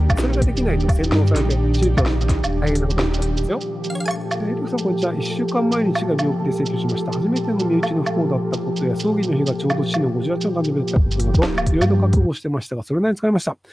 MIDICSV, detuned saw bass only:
0, 0, Header, 1, 2, 480
1, 0, Start_track
1, 0, Key_signature, -2, "minor"
1, 0, Tempo, 468750
1, 1625, Time_signature, 4, 2, 24, 8
1, 12573, End_track
2, 0, Start_track
2, 0, Title_t, "Detuned saw bass"
2, 0, Program_c, 0, 39
2, 98, Note_on_c, 0, 34, 86
2, 558, Note_off_c, 0, 34, 0
2, 570, Note_on_c, 0, 27, 104
2, 1130, Note_off_c, 0, 27, 0
2, 1144, Note_on_c, 0, 43, 101
2, 1370, Note_off_c, 0, 43, 0
2, 1383, Note_on_c, 0, 34, 96
2, 1996, Note_off_c, 0, 34, 0
2, 2017, Note_on_c, 0, 34, 89
2, 2477, Note_off_c, 0, 34, 0
2, 2503, Note_on_c, 0, 27, 101
2, 2823, Note_off_c, 0, 27, 0
2, 2829, Note_on_c, 0, 27, 102
2, 3536, Note_off_c, 0, 27, 0
2, 11228, Note_on_c, 0, 31, 102
2, 11599, Note_off_c, 0, 31, 0
2, 11618, Note_on_c, 0, 26, 87
2, 12078, Note_off_c, 0, 26, 0
2, 12092, Note_on_c, 0, 43, 101
2, 12573, Note_off_c, 0, 43, 0
2, 12573, End_track
0, 0, End_of_file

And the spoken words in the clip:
それができないと洗脳されて、宗教とかで大変なことになったりしますよ。エリクさん、こんにちは。一週間前に父が病気で逝去しました。初めての身内の不幸だったことや、葬儀の日がちょうど父の58の誕生日だったことなど、いろいろ覚悟してましたが、それなりに使いました。